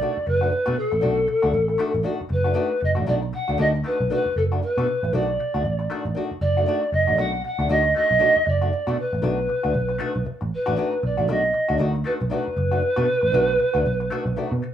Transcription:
Already playing: D5
0.01 D#3 A3 D4 F#4
0.17 muted picked electric bass stroke
0.26 F#1 B4, muted hollow-body jazz guitar stroke
0.41 D#3 A3 D4 F#4
0.51 muted hollow-body jazz guitar stroke
0.66 B2 D#3 A3 D4 F#4
0.76 A4, muted hollow-body jazz guitar stroke
0.92 A1, muted hollow-body jazz guitar stroke
1.01 B1 D#3 A3 D4 F#4
1.27 muted hollow-body jazz guitar stroke
1.42 D2 D#3 A3 D4 F#4
1.53 A1, muted hollow-body jazz guitar stroke
1.68 muted hollow-body jazz guitar stroke
1.78 D#3 A3 D4 F#4
1.94 A1, muted hollow-body jazz guitar stroke
2.03 D#3 A3 D4 F#4
2.21 muted picked electric bass stroke
2.29 F#1 B4, muted hollow-body jazz guitar stroke
2.44 D#3 A3 D4 F#4
2.54 D#3 A3 D4 F#4
2.80 F#1, muted hollow-body jazz guitar stroke
2.84 D#5
2.95 A1 D#3 A3 D4 F#4
3.06 B1 D#3 A3 D4 F#4 D5
3.22 muted hollow-body jazz guitar stroke
3.33 F#5, muted hollow-body jazz guitar stroke
3.48 D2 D#3 A3 D4 F#4
3.58 D2 D#3 A3 D4 F#4 D#5
3.75 muted hollow-body jazz guitar stroke
3.84 D#3 A3 D4 F#4 B4
4.00 B1, muted hollow-body jazz guitar stroke
4.10 D#3 A3 D4 F#4 B4
4.26 muted picked electric bass stroke
4.36 F#1 A4, muted hollow-body jazz guitar stroke
4.52 D#3 A3 D4 F#4
4.62 B4, muted hollow-body jazz guitar stroke
4.77 B2 D#3 A3 D4 F#4
4.87 muted hollow-body jazz guitar stroke
5.03 A1, muted hollow-body jazz guitar stroke
5.13 B1 D#3 A3 D4 F#4 D5
5.39 muted hollow-body jazz guitar stroke
5.54 D2 D#3 A3 D4 F#4
5.64 A1, muted hollow-body jazz guitar stroke
5.79 muted hollow-body jazz guitar stroke
5.90 D#3 A3 D4 F#4
6.05 A1, muted hollow-body jazz guitar stroke
6.15 D#3 A3 D4 F#4
6.31 muted picked electric bass stroke
6.41 F#1 D5, muted hollow-body jazz guitar stroke
6.57 D#3 A3 D4 F#4
6.66 D#3 A3 D4 F#4
6.92 F#1 D#5, muted hollow-body jazz guitar stroke
7.07 A1 D#3 A3 D4 F#4
7.17 B1 D#3 A3 D4 F#4 F#5
7.33 muted hollow-body jazz guitar stroke
7.44 F#5, muted hollow-body jazz guitar stroke
7.59 D2 D#3 A3 D4 F#4
7.69 D2 D#3 A3 D4 F#4 D#5
7.85 muted hollow-body jazz guitar stroke
7.94 D#3 A3 D4 F#4 D#5
8.11 B1, muted hollow-body jazz guitar stroke
8.19 D#3 A3 D4 F#4
8.36 muted picked electric bass stroke
8.45 F#1 D5, muted hollow-body jazz guitar stroke
8.61 D#3 A3 D4 F#4
8.72 muted hollow-body jazz guitar stroke
8.87 B2 D#3 A3 D4 F#4
8.98 B4, muted hollow-body jazz guitar stroke
9.13 A1, muted hollow-body jazz guitar stroke
9.22 B1 D#3 A3 D4 F#4
9.48 muted hollow-body jazz guitar stroke
9.63 D2 D#3 A3 D4 F#4
9.74 B1, muted hollow-body jazz guitar stroke
9.89 muted hollow-body jazz guitar stroke
9.98 D#3 A3 D4 F#4
10.15 B1, muted hollow-body jazz guitar stroke
10.25 muted hollow-body jazz guitar stroke, muted picked electric bass stroke
10.41 A1, muted hollow-body jazz guitar stroke
10.54 B4
10.66 A1 D#3 A3 D4 F#4
10.76 D#3 A3 D4 F#4
11.02 B1 D5, muted hollow-body jazz guitar stroke
11.17 A1 D#3 A3 D4 F#4
11.28 B1 D#3 A3 D4 F#4 D#5
11.43 muted hollow-body jazz guitar stroke
11.53 muted hollow-body jazz guitar stroke
11.69 D2 D#3 A3 D4 F#4
11.78 D2 D#3 A3 D4 F#4
11.95 muted hollow-body jazz guitar stroke
12.04 D#3 A3 D4 F#4 B4
12.20 B1, muted hollow-body jazz guitar stroke
12.30 D#3 A3 D4 F#4 B4
12.48 muted picked electric bass stroke
12.56 F#1, muted hollow-body jazz guitar stroke
12.71 D#3 A3 D4 F#4
12.82 muted hollow-body jazz guitar stroke
12.96 B2 D#3 A3 D4 F#4
13.06 muted hollow-body jazz guitar stroke
13.21 A1, muted hollow-body jazz guitar stroke
13.32 B1 D#3 A3 D4 F#4
13.58 muted hollow-body jazz guitar stroke
13.74 D2 D#3 A3 D4 F#4
13.85 B1, muted hollow-body jazz guitar stroke
14.00 muted hollow-body jazz guitar stroke
14.10 D#3 A3 D4 F#4
14.26 B1, muted hollow-body jazz guitar stroke
14.36 D#3 A3 D4 F#4
14.52 B2
14.62 muted hollow-body jazz guitar stroke

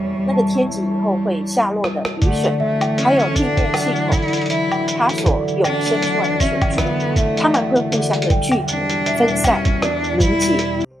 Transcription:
Already playing: E2 B2 E3 G3 B3 E4 C#5 E5 C#6
0.16 G3
0.33 A5
0.53 E4
0.71 G3
1.84 cross-stick
2.05 cross-stick
2.22 D3 E3 F#3 A3, kick, closed hi-hat, shaker
2.43 shaker
2.60 E3 A3 E5
2.81 E3, closed hi-hat, low woodblock, shaker
2.98 C#4, closed hi-hat, shaker
3.19 A3, shaker
3.35 D3 D4, kick, closed hi-hat, shaker
3.57 E3, kick, closed hi-hat, shaker
3.73 F#3 F#5, cross-stick, closed hi-hat, low woodblock, shaker
3.95 A3, shaker
4.12 D3 E4, kick, closed hi-hat, shaker
4.18 closed hi-hat
4.22 closed hi-hat
4.28 closed hi-hat
4.33 closed hi-hat, shaker
4.37 closed hi-hat
4.41 closed hi-hat
4.46 closed hi-hat
4.50 E3 E4 E5, closed hi-hat, shaker
4.72 E3, low woodblock, shaker
4.88 closed hi-hat, shaker
5.09 A3, closed hi-hat, shaker
5.18 closed hi-hat
5.26 D3 D5, kick, closed hi-hat, shaker
5.47 E3, shaker
5.64 F#3 D4, low woodblock, shaker
5.86 A3, closed hi-hat, shaker
6.02 D3, closed hi-hat, shaker
6.24 shaker
6.40 E3 C#4 E5, kick, closed hi-hat, shaker
6.62 E3, kick, closed hi-hat, low woodblock, shaker
6.73 shaker
6.78 B3, kick, cross-stick, closed hi-hat, shaker
6.86 shaker
7.00 A3, shaker
7.16 D3 A3 E5, kick, closed hi-hat, shaker
7.37 E3, closed hi-hat, shaker
7.54 F#3, closed hi-hat, low woodblock, shaker
7.76 A3, shaker
7.92 D3, closed hi-hat, shaker
8.13 closed hi-hat, shaker
8.22 closed hi-hat
8.30 E2 B2 G3 G5, kick, closed hi-hat, shaker
8.52 G3, low woodblock, shaker
8.68 D4, shaker
8.90 E4, closed hi-hat, shaker
9.06 E3 E5, closed hi-hat, shaker
9.27 G3, shaker
9.44 B3 C#4, kick, closed hi-hat, low woodblock, shaker
9.65 E4, kick, closed hi-hat, shaker
9.82 E3 D4 D5, cross-stick, closed hi-hat, shaker
10.04 shaker
10.20 G3 E4, kick, closed hi-hat, shaker
10.41 G3, closed hi-hat, shaker
10.59 closed hi-hat, shaker
10.79 E4, shaker

